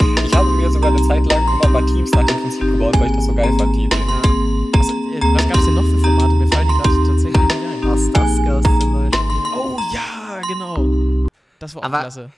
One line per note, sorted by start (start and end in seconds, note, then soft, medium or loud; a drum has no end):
0.00 0.26 A#1 medium
0.00 0.30 A#3 medium
0.00 0.30 D#4 medium
0.00 0.30 G#4 medium
0.00 0.15 C6 medium
0.00 kick medium
0.17 cross-stick medium
0.17 snare loud
0.32 1.26 C2 loud
0.32 0.78 C4 loud
0.32 0.78 D#4 medium
0.32 0.79 G4 loud
0.32 0.47 C6 loud
0.32 kick loud
0.32 closed hi-hat medium
0.82 1.03 C4 medium
0.82 1.03 D#4 medium
0.82 1.03 G4 medium
0.82 0.96 A#5 medium
0.98 closed hi-hat medium
1.30 1.56 A#1 loud
1.30 1.45 A#5 medium
1.30 cross-stick medium
1.30 snare loud
1.48 1.61 C6 medium
1.63 2.02 C2 loud
1.63 1.85 C4 loud
1.63 1.85 D#4 medium
1.63 1.85 G4 loud
1.63 1.78 C6 medium
1.63 kick medium
1.63 closed hi-hat medium
2.13 2.25 C2 loud
2.13 2.57 C4 medium
2.13 2.57 D#4 medium
2.13 2.57 G4 medium
2.13 2.26 A#5 medium
2.13 kick loud
2.28 cross-stick loud
2.28 snare loud
2.28 closed hi-hat medium
2.61 2.86 G1 medium
2.61 2.91 C4 medium
2.61 2.91 D#4 medium
2.61 2.91 G4 medium
2.93 3.87 G#1 loud
2.93 3.39 A#3 medium
2.93 3.39 C4 medium
2.93 3.39 G#4 loud
2.93 3.08 G#5 loud
2.93 kick loud
2.93 closed hi-hat medium
3.43 3.64 A#3 medium
3.43 3.64 C4 medium
3.43 3.64 G#4 medium
3.43 3.57 A#5 medium
3.59 closed hi-hat medium
3.91 4.17 G1 loud
3.91 4.06 C6 medium
3.91 cross-stick medium
3.91 snare loud
4.08 4.22 C6 medium
4.23 4.63 G#1 loud
4.23 4.46 A#3 loud
4.23 4.46 C4 medium
4.23 4.46 G#4 loud
4.23 4.38 C6 medium
4.23 kick medium
4.23 closed hi-hat medium
4.73 4.86 G#1 medium
4.73 5.18 A#3 medium
4.73 5.18 C4 medium
4.73 5.18 G#4 medium
4.73 4.87 A#5 medium
4.73 kick loud
4.89 closed hi-hat medium
5.21 5.47 D2 loud
5.21 5.52 A#3 medium
5.21 5.52 C4 medium
5.21 5.52 G#4 medium
5.21 5.36 A#5 medium
5.38 cross-stick medium
5.38 snare loud
5.54 6.48 D#2 loud
5.54 6.00 C4 medium
5.54 6.00 D#4 medium
5.54 6.00 G4 loud
5.54 5.69 C6 loud
5.54 kick loud
5.54 closed hi-hat medium
6.04 6.24 C4 medium
6.04 6.24 D#4 medium
6.04 6.25 G4 medium
6.04 6.17 A#5 medium
6.20 closed hi-hat medium
6.52 6.78 D2 loud
6.52 6.67 A#5 medium
6.52 cross-stick medium
6.52 snare loud
6.69 6.82 C6 medium
6.84 7.24 D#2 loud
6.84 7.06 C4 loud
6.84 7.06 D#4 medium
6.84 7.07 G4 loud
6.84 6.99 C6 medium
6.84 kick medium
6.84 closed hi-hat medium
7.34 7.47 D#2 medium
7.34 7.79 C4 medium
7.34 7.79 D#4 medium
7.34 7.79 G4 medium
7.34 7.48 A#5 medium
7.34 kick loud
7.50 cross-stick loud
7.50 snare loud
7.50 closed hi-hat medium
7.82 8.08 G#1 loud
7.82 8.13 C4 medium
7.82 8.13 D#4 medium
7.82 8.13 G4 medium
8.15 9.09 A#1 loud
8.15 8.61 A#3 loud
8.15 8.61 D#4 medium
8.15 8.61 G#4 loud
8.15 8.30 G#5 loud
8.15 kick loud
8.15 closed hi-hat medium
8.65 8.85 A#3 medium
8.65 8.85 D#4 medium
8.65 8.85 G#4 medium
8.65 8.78 A#5 medium
8.65 kick medium
8.81 closed hi-hat medium
9.13 9.39 G#1 medium
9.13 9.28 C6 medium
9.13 cross-stick medium
9.13 snare loud
9.30 9.43 C6 medium
9.45 9.60 C6 loud
9.78 9.93 A#5 medium
10.43 10.58 C6 medium
10.76 11.28 C2 loud
10.76 11.22 C4 medium
10.76 11.22 D#4 medium
10.76 11.22 G4 medium
10.76 10.91 D#6 medium
11.09 11.23 C6 medium